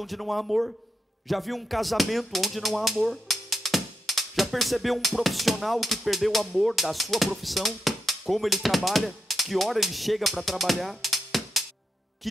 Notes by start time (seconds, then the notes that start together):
2.00 kick, closed hi-hat
2.35 closed hi-hat
2.43 closed hi-hat
2.65 closed hi-hat
2.87 closed hi-hat
3.31 closed hi-hat
3.52 closed hi-hat
3.65 closed hi-hat
3.74 kick, closed hi-hat
4.09 closed hi-hat
4.18 closed hi-hat
4.39 kick, closed hi-hat
4.61 closed hi-hat
5.05 closed hi-hat
5.26 kick, closed hi-hat
5.39 closed hi-hat
5.48 kick, closed hi-hat
5.83 closed hi-hat
5.91 closed hi-hat
6.13 closed hi-hat
6.35 closed hi-hat
6.78 closed hi-hat
7.00 closed hi-hat
7.13 closed hi-hat
7.22 kick, closed hi-hat
7.57 closed hi-hat
7.65 closed hi-hat
7.87 kick, closed hi-hat
8.09 closed hi-hat
8.52 closed hi-hat
8.65 kick
8.74 kick, closed hi-hat
8.87 closed hi-hat
8.96 kick, closed hi-hat
9.31 closed hi-hat
9.39 closed hi-hat
9.61 closed hi-hat
9.83 closed hi-hat
10.26 closed hi-hat
10.48 closed hi-hat
10.61 closed hi-hat
10.69 kick, closed hi-hat
11.04 closed hi-hat
11.13 closed hi-hat
11.34 kick, closed hi-hat
11.56 closed hi-hat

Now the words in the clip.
onde não há amor? Já viu um casamento onde não há amor? Já percebeu um profissional que perdeu o amor da sua profissão? Como ele trabalha? Que hora ele chega para trabalhar? Que